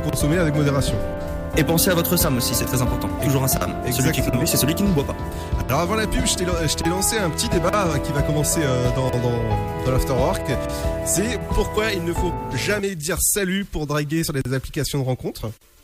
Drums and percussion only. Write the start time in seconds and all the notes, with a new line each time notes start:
0.21 kick, closed hi-hat, tambourine
0.53 closed hi-hat, tambourine
0.87 kick, snare, closed hi-hat, tambourine
1.20 closed hi-hat, tambourine
1.54 kick, closed hi-hat, tambourine
1.87 closed hi-hat, tambourine
2.04 closed hi-hat
2.20 kick, snare, closed hi-hat, tambourine
2.54 closed hi-hat, floor tom
2.87 kick, closed hi-hat, tambourine
3.19 closed hi-hat, tambourine
3.53 kick, snare, closed hi-hat, tambourine
3.86 closed hi-hat, tambourine
4.19 kick, closed hi-hat, tambourine
4.53 closed hi-hat, tambourine
4.70 closed hi-hat
4.86 kick, snare, closed hi-hat, tambourine
5.19 closed hi-hat, floor tom
5.52 kick, closed hi-hat, tambourine
5.69 closed hi-hat
5.86 closed hi-hat, tambourine
6.19 kick, snare, closed hi-hat, tambourine
6.51 kick, closed hi-hat, tambourine
6.85 closed hi-hat
7.19 closed hi-hat, tambourine
7.35 closed hi-hat
7.52 kick, snare, closed hi-hat, tambourine
7.85 closed hi-hat, floor tom
8.19 kick, closed hi-hat, tambourine
8.52 closed hi-hat, tambourine
8.85 kick, snare, closed hi-hat, tambourine
9.18 closed hi-hat, tambourine
9.52 kick, closed hi-hat
9.85 closed hi-hat, tambourine
10.02 closed hi-hat
10.18 kick, snare, closed hi-hat, tambourine
10.51 closed hi-hat, floor tom, tambourine
10.68 floor tom
10.84 kick, closed hi-hat, tambourine
11.18 closed hi-hat, tambourine
11.51 kick, snare, closed hi-hat, tambourine
11.84 closed hi-hat, tambourine
12.18 kick, closed hi-hat, tambourine
12.51 closed hi-hat, tambourine
12.68 closed hi-hat